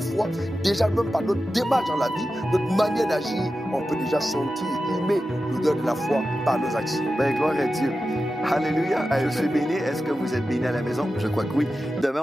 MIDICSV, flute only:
0, 0, Header, 1, 2, 480
1, 0, Start_track
1, 0, Tempo, 545455
1, 1418, Time_signature, 4, 2, 24, 8
1, 10573, End_track
2, 0, Start_track
2, 0, Title_t, "Flute"
2, 0, Program_c, 0, 73
2, 1416, Note_on_c, 0, 83, 108
2, 1894, Note_on_c, 0, 81, 93
2, 1907, Note_off_c, 0, 83, 0
2, 2132, Note_on_c, 0, 80, 89
2, 2145, Note_off_c, 0, 81, 0
2, 2363, Note_off_c, 0, 80, 0
2, 2368, Note_on_c, 0, 80, 97
2, 2819, Note_off_c, 0, 80, 0
2, 2850, Note_on_c, 0, 78, 84
2, 3077, Note_off_c, 0, 78, 0
2, 3089, Note_on_c, 0, 80, 85
2, 3328, Note_on_c, 0, 81, 93
2, 3342, Note_off_c, 0, 80, 0
2, 3812, Note_on_c, 0, 83, 90
2, 3825, Note_off_c, 0, 81, 0
2, 4775, Note_off_c, 0, 83, 0
2, 5259, Note_on_c, 0, 81, 101
2, 5740, Note_on_c, 0, 80, 96
2, 5754, Note_off_c, 0, 81, 0
2, 5984, Note_on_c, 0, 81, 97
2, 5997, Note_off_c, 0, 80, 0
2, 6222, Note_on_c, 0, 80, 103
2, 6235, Note_off_c, 0, 81, 0
2, 6702, Note_on_c, 0, 78, 92
2, 6715, Note_off_c, 0, 80, 0
2, 6940, Note_off_c, 0, 78, 0
2, 6944, Note_on_c, 0, 78, 91
2, 8825, Note_off_c, 0, 78, 0
2, 10573, End_track
0, 0, End_of_file